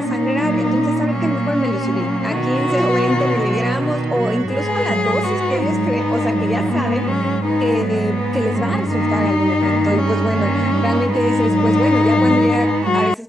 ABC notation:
X:1
M:12/8
L:1/8
Q:3/8=55
K:G#m
V:1 name="Cello"
D3 C3 F4- F z | G2 F D3 B, C D B,2 C | D3 C3 D4- D F |]
V:2 name="Cello"
C A, C A, C A, D F D F D F | B, G, B, G, B, G, B, G, B, G, B, G, | A, D A, D A, D B, G, B, G, B, G, |]
V:3 name="Cello" clef=bass
A, F, A, F, A, F, D, F, D, F, D, F, | G, F, G, F, G, F, G, F, G, F, G, F, | D, =G, D, G, D, G, ^G, F, G, F, G, F, |]
V:4 name="Cello" clef=bass
A,,6 B,,6 | G,,12 | =G,,6 ^G,,6 |]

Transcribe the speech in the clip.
a sangrar, entonces sabe que mejor me lo subí a 15 o 20 miligramos o incluso a la dosis que ellos creen, o sea, que ya saben que, les va a resultar algún efecto. Y pues bueno, realmente dices, pues bueno, ya cuando llega a veces